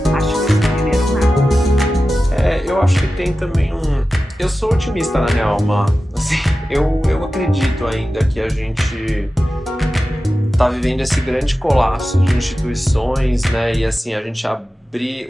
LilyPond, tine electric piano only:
\new Staff \with { instrumentName = "Tine electric piano" } { \time 4/4 \key gis \dorian \tempo 4 = 103 <b dis' fis' gis'>8 r8 <b dis' fis' gis'>4 <b cis' eis' gis'>4. r8 | <cis' fis' ais'>8 <cis' fis' ais'>4. r2 | <b fis' gis'>8 <b fis' gis'>4. r8 b''8 gis''8 fis''8 | <cis' dis' g'>8 <cis' dis' g'>4. r2 |
<b fis' gis'>8 <b fis' ais'>4. r2 | <cis' fis' ais'>8 <cis' fis' ais'>4. r2 | }